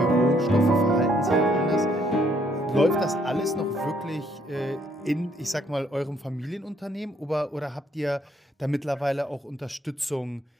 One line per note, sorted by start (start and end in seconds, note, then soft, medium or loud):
0.00 0.47 C#3 medium
0.00 0.66 F4 medium
0.00 0.66 C#5 medium
0.00 0.67 D5 medium
0.00 0.69 B5 medium
0.08 0.35 F3 medium
0.08 0.35 B3 medium
0.08 0.35 D4 medium
0.49 1.28 G#2 medium
0.49 1.04 F3 medium
0.49 1.04 B3 soft
0.49 1.04 D4 medium
0.67 1.29 F4 soft
0.67 1.30 C#5 soft
0.67 1.30 D5 soft
0.67 1.31 B5 soft
0.90 1.09 F5 medium
1.09 1.29 G#5 medium
1.27 2.10 F#3 medium
1.27 2.89 F#4 medium
1.27 2.89 A#4 medium
1.27 2.90 D#5 medium
1.31 1.68 A#3 soft
1.31 1.68 D#4 soft
1.31 1.68 G#4 medium
1.31 2.92 G#5 medium
1.71 1.97 A#3 medium
1.71 1.98 D#4 soft
1.71 1.98 G#4 medium
2.11 2.91 C#3 medium
2.11 2.70 A#3 soft
2.11 2.70 D#4 medium
2.11 2.70 G#4 medium
2.74 3.31 G#3 medium
2.74 3.32 D#4 medium
2.74 3.32 G4 medium
2.90 3.73 F3 medium
2.90 3.72 F4 medium
2.94 3.74 D#5 medium
2.94 3.75 G5 medium
3.35 3.47 G#3 medium
3.35 3.47 D#4 soft
3.35 3.47 G4 medium
3.55 4.33 G#3 medium
3.55 4.33 D4 medium
3.55 4.34 G4 medium
3.75 4.55 A#2 medium
3.75 4.55 C5 medium
3.75 4.55 D5 medium
3.75 4.56 G5 medium
3.79 4.57 A#5 medium
4.55 5.36 D#3 medium
4.55 4.83 G3 medium
4.55 4.83 D4 medium
4.55 7.80 D#4 medium
4.55 7.78 F4 medium
4.55 4.83 F4 medium
4.55 7.79 D5 medium
4.60 7.81 G5 medium
4.98 5.35 G3 medium
4.98 5.35 D4 soft
4.98 5.36 F4 medium
5.38 6.18 A#2 medium
5.38 5.96 G3 medium
5.38 5.96 D4 medium
5.38 5.97 F4 medium
6.00 6.58 G3 medium
6.00 6.58 D4 medium
6.00 6.58 F4 medium
6.20 7.00 D#3 medium
6.61 6.78 G3 medium
6.61 6.78 D4 soft
6.61 6.79 F4 medium
6.81 6.98 G3 medium
6.81 6.99 D4 medium
6.81 6.99 F4 medium
7.01 7.81 A#2 medium
7.01 7.80 G3 medium
7.01 7.80 D4 medium
7.01 7.80 F4 medium
7.43 7.62 A#5 soft
7.63 7.82 D#5 soft